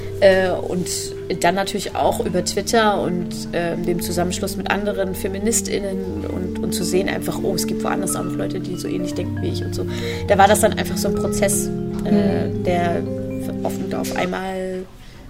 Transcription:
Already playing: G2 G4
0.01 E4
0.05 G4
0.13 E3 G4
0.21 G4
0.28 A#3 G4
0.37 G4
0.41 E3 G4
0.53 A#3 G4
0.61 G4
0.68 E3 G4
0.76 G4
0.82 D3 G4
0.91 E3 G4
1.00 G4
1.09 E4 G4
1.17 G4
1.22 E3 G4
1.33 A#3 G4
1.42 G4
1.49 E3 G4
1.63 A#3
1.76 E3
1.90 F2
2.03 A3
2.16 D#3
2.29 D#4
2.42 D#3
2.56 D#4
2.69 A3
2.82 A4
2.94 C3
3.07 A3
3.20 D#3
3.33 D#4
3.45 D#3
3.58 D#4
3.71 A3
3.84 A4
3.98 F2
4.11 A#3
4.24 G3
4.37 G4
4.50 G3
4.63 G4
4.75 A#3
4.88 A#4
5.02 F2
5.15 A#3
5.28 G3
5.41 G4
5.53 G3
5.66 G4
5.79 A#3
5.91 A#4
6.04 F2
6.17 D4
6.30 A3
6.42 A4
6.55 A3
6.68 A4
6.81 D4
6.94 D5
7.07 C3
7.20 D4
7.33 A3
7.46 A4
7.59 A3
7.72 A4
7.84 D4
7.96 D5
8.09 C3
8.23 D4
8.35 E3
8.48 E4
8.61 E3
8.73 E4
8.86 D4
8.99 D5
9.12 G2
9.23 A#3
9.37 F3
9.50 F4
9.62 F3
9.76 F4
9.88 A#3
10.01 A#4
10.13 F2
10.26 G#3
10.39 F3
10.51 F4
10.64 F3
10.76 F4
10.89 G#3
11.02 G#4
11.15 C3
11.27 G#3
11.40 F3
11.53 F4
11.65 F3
11.78 F4
11.91 G#3
12.04 G#4
12.16 G#2
12.29 C4
12.42 G3
12.55 G4
12.67 G3
12.80 G4
12.92 C4
13.06 C5
13.18 D#3
13.31 C4
13.43 G3
13.56 G4
13.69 G3
13.81 G4
13.94 C4
14.07 C5
14.19 C3

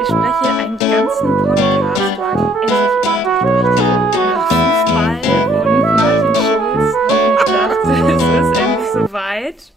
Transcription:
Already playing: B4
0.09 A1 E4
0.44 A3 C#4 E4
0.80 A3 C#4 E4
0.86 A4
1.07 C#5
1.15 C#5
1.21 G1 B4
1.44 D5
1.57 G3 B3 D4
1.61 C#5
1.81 B4
1.95 G3 B3 D4 G4
2.17 F#4
2.32 E1 G#4
2.54 A4
2.68 G#3 B3 E4 B4
3.03 G#3 B3 E4
3.24 F#4
3.41 B1 C#5
3.63 B4
3.77 F#3 B3 D#4 G#4
4.13 F#3 B3 D#4
4.17 F#4
4.36 E4
4.50 E2 A3 B3 E4
4.87 E2 G#3 B3 E4
5.23 F#1 G#3 B3 E4 B4
5.44 G#1 D5
5.62 A1 C#5
5.83 E5
5.98 A3 C#4 E4
6.02 D5
6.22 C#5
6.34 A3 C#4 E4
6.40 A4
6.58 G#4
6.74 D2 A4
6.93 B4
7.09 A3 D4 F#4 C#5
7.46 A3 D4 F#4
7.67 A4
7.83 E2 G#4
8.02 C#5
8.19 G#3 B3 E4 B4
8.55 G#3 B3 E4
8.59 F#4
8.65 G#4
8.75 A4
8.94 A1

